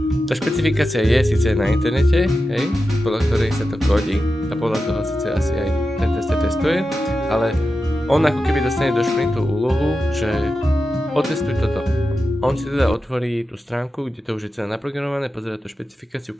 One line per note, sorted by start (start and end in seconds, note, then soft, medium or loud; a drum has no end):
0.00 0.22 D#4 medium
0.10 0.34 C#3 medium
0.10 closed hi-hat medium
0.41 0.62 F4 medium
0.41 snare loud
0.41 closed hi-hat medium
0.56 0.79 G#1 medium
0.73 0.94 G4 medium
0.73 closed hi-hat medium
1.04 1.50 G#1 medium
1.04 1.25 G#4 medium
1.04 kick loud
1.04 closed hi-hat medium
1.34 1.55 F4 medium
1.34 kick medium
1.34 closed hi-hat medium
1.64 1.76 C#2 medium
1.64 1.86 D#4 medium
1.64 closed hi-hat medium
1.96 2.20 C#2 medium
1.96 2.38 F4 medium
1.96 kick loud
1.96 closed hi-hat medium
2.26 2.50 C#3 medium
2.26 snare medium
2.57 2.78 C#4 medium
2.57 snare medium
2.72 2.96 G#1 medium
2.72 snare medium
2.88 3.10 F4 medium
2.88 snare medium
3.19 3.66 G#1 medium
3.19 3.41 G#4 medium
3.19 kick loud
3.19 snare medium
3.35 snare medium
3.51 3.72 C#4 medium
3.51 snare medium
3.80 3.92 C#2 medium
3.80 4.03 D#4 medium
3.80 snare medium
3.97 snare medium
4.12 4.36 D#2 medium
4.12 4.71 A#3 medium
4.12 4.55 D#4 medium
4.12 kick medium
4.12 closed hi-hat medium
4.42 4.66 D#3 medium
4.42 closed hi-hat soft
4.73 5.38 D#4 medium
4.73 4.95 F4 medium
4.73 snare medium
4.73 closed hi-hat medium
4.89 5.12 A#1 medium
5.04 5.26 F4 medium
5.04 closed hi-hat soft
5.35 5.83 A#1 medium
5.35 5.98 C#4 medium
5.35 5.57 G4 medium
5.35 kick medium
5.35 closed hi-hat medium
5.66 5.88 F4 medium
5.66 kick medium
5.66 closed hi-hat medium
5.97 6.10 D#2 medium
5.97 6.18 C#4 medium
5.97 6.27 F4 medium
5.97 closed hi-hat medium
6.28 6.52 D#2 medium
6.28 6.71 C#4 medium
6.28 6.61 D#4 medium
6.28 kick medium
6.28 closed hi-hat medium
6.59 6.84 D#3 medium
6.59 7.54 C#4 medium
6.59 closed hi-hat medium
6.90 7.11 D#4 medium
6.90 snare medium
6.90 closed hi-hat medium
7.07 7.30 A#1 medium
7.20 7.42 G4 medium
7.20 closed hi-hat medium
7.52 7.99 A#1 medium
7.52 8.15 A#3 medium
7.52 7.73 F4 medium
7.52 kick medium
7.52 closed hi-hat medium
7.82 8.04 D#4 medium
7.82 kick medium
7.82 closed hi-hat medium
8.14 8.46 G#2 medium
8.14 8.36 C4 medium
8.14 8.45 G#4 medium
8.14 closed hi-hat medium
8.44 8.69 C#2 medium
8.44 8.87 C#4 medium
8.44 8.74 G4 loud
8.44 kick medium
8.44 closed hi-hat medium
8.76 9.00 C#3 medium
8.76 9.39 F4 medium
8.76 closed hi-hat medium
9.06 9.28 F4 medium
9.06 snare loud
9.06 closed hi-hat medium
9.23 9.46 G#1 medium
9.37 9.59 F4 medium
9.37 closed hi-hat medium
9.68 10.16 G#1 medium
9.68 10.33 C#4 medium
9.68 9.90 G4 medium
9.68 kick medium
9.68 closed hi-hat medium
9.99 10.21 F4 medium
9.99 kick medium
9.99 closed hi-hat medium
10.30 10.43 C#2 medium
10.30 10.52 C#4 medium
10.30 10.54 F4 medium
10.30 closed hi-hat medium
10.55 10.64 F4 medium
10.61 10.86 C#2 medium
10.61 11.04 C#4 medium
10.61 11.10 D#4 medium
10.61 kick medium
10.61 closed hi-hat medium
10.93 11.16 C#3 medium
10.93 closed hi-hat medium
11.08 11.26 C4 medium
11.24 12.48 C#4 medium
11.24 11.45 F4 medium
11.24 snare loud
11.24 closed hi-hat medium
11.40 11.63 G#1 medium
11.54 11.76 G#4 medium
11.54 kick medium
11.54 closed hi-hat medium
11.86 12.33 G#1 medium
11.86 12.07 G4 medium
11.86 kick medium
11.86 closed hi-hat medium
12.16 12.38 F4 medium
12.16 kick medium
12.16 closed hi-hat medium
12.47 12.79 A#1 medium
12.47 12.68 C#4 medium
12.47 closed hi-hat medium
12.78 12.94 G#1 medium
12.78 12.94 A#3 medium
12.78 12.94 D#4 medium
12.78 kick medium
12.78 closed hi-hat medium